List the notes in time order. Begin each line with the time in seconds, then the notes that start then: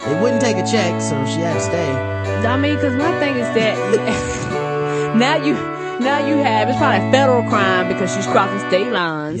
0.00 A2 C#4 E4 A4 C#5
0.04 C#4
0.54 F#5
0.75 C#4 E4 A4
0.80 E5
1.50 G2 D4 G4 B4 E5
2.24 D4 G4 B4
2.29 D4 D5
2.80 B4
3.00 B2 D4 F#4 B4
3.04 D4 F#4 D5
3.40 E5
3.52 D5
3.74 D4 F#4 B4
3.79 D4 F#4
4.28 B4
4.51 D3 D4 F#4 A4
4.55 D4
5.29 D4
5.54 E4
5.79 F#4
6.01 A2 C#4 E4 A4 C#5
6.54 F#5
6.76 C#4 E4 A4 E5
7.50 B2 B3 D4 F#4
7.54 B2 D4 F#4 E5
8.26 B3 D4 F#4
8.30 D5 E5
8.81 B4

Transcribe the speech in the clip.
They wouldn't take a check, so she had to stay. I mean, cause my thing is that now you, now you have, it's probably a federal crime because she's crossing state lines.